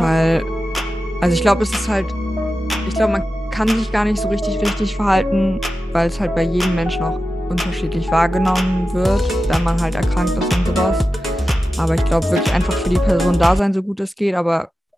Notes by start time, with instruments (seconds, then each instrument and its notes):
Already playing: analog synth bass F#1, analog synth pad E4 F#4 G#4 A4, string machine C#6
0.76 clap
1.24 analog synth bass B1, analog synth pad A3 D#4 B4, soft synth lead B4
1.74 clap
2.37 soft synth lead D#5
2.71 clap
2.96 soft synth lead E5
3.20 analog synth bass F#1, analog synth pad E4 G#4 A4
3.69 clap
4.17 soft synth lead E5
4.42 soft synth lead D#5
4.66 clap
5.15 analog synth bass E1, analog synth pad F#4 G#4 C#5, soft synth lead C#5
5.64 clap
6.26 soft synth lead E5
6.61 clap
6.86 analog synth bass F#1, analog synth pad A4, soft synth lead F#5
7.59 clap
8.08 soft synth lead G#5
8.32 soft synth lead G#5
8.46 clap
8.57 clap
9.05 analog synth bass B1, analog synth pad A3 D#4 F#4 B4, soft synth lead B4, kick, closed hi-hat, crash, sub drop
9.19 cross-stick, closed hi-hat
9.29 synth stab A3 B3 D#4 F#4 A4, cross-stick, open hi-hat
9.44 analog synth bass F#1, closed hi-hat
9.54 kick, clap, closed hi-hat
9.68 closed hi-hat
9.78 open hi-hat
9.92 closed hi-hat
10.02 synth stab A3 B3 D#4 F#4 A4, kick, closed hi-hat
10.17 soft synth lead D#5, open hi-hat
10.27 analog synth bass F#1, open hi-hat
10.41 synth stab A3 B3 D#4 F#4 A4
10.51 kick, clap, closed hi-hat
10.65 analog synth bass D#2, synth stab A3 B3 D#4 F#4 A4, closed hi-hat
10.75 synth stab A3 B3 D#4 F#4 A4, soft synth lead E5, open hi-hat
10.90 analog synth bass A1
11.00 analog synth bass F#1, analog synth pad E4 G#4 A4, kick, closed hi-hat
11.14 cross-stick, closed hi-hat
11.24 synth stab A3 C#4 E4 F#4 G#4, cross-stick, open hi-hat
11.39 analog synth bass C#2, closed hi-hat
11.49 kick, clap, closed hi-hat
11.63 closed hi-hat
11.73 open hi-hat
11.87 closed hi-hat
11.98 synth stab A3 C#4 E4 F#4 G#4, soft synth lead E5, kick, closed hi-hat
12.12 closed hi-hat
12.22 analog synth bass F#2, soft synth lead D#5, open hi-hat
12.36 synth stab A3 C#4 E4 F#4 G#4, clap
12.46 kick, clap, closed hi-hat
12.60 analog synth bass B1, synth stab A3 C#4 E4 F#4 G#4, closed hi-hat
12.71 synth stab A3 C#4 E4 F#4 G#4, open hi-hat
12.85 analog synth bass E1, cross-stick, open hi-hat
12.95 analog synth bass E1, soft synth lead C#5, analog synth pad C#5, kick, closed hi-hat
13.09 cross-stick, closed hi-hat
13.20 synth stab B3 C#4 E4 F#4 G#4, cross-stick, open hi-hat
13.34 analog synth bass B1, closed hi-hat
13.44 kick, clap, closed hi-hat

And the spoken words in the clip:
Weil, also ich glaube, es ist halt, ich glaube, man kann sich gar nicht so richtig richtig verhalten, weil es halt bei jedem Menschen auch unterschiedlich wahrgenommen wird, wenn man halt erkrankt ist und sowas. Aber ich glaube, wirklich einfach für die Person da sein, so gut es geht, aber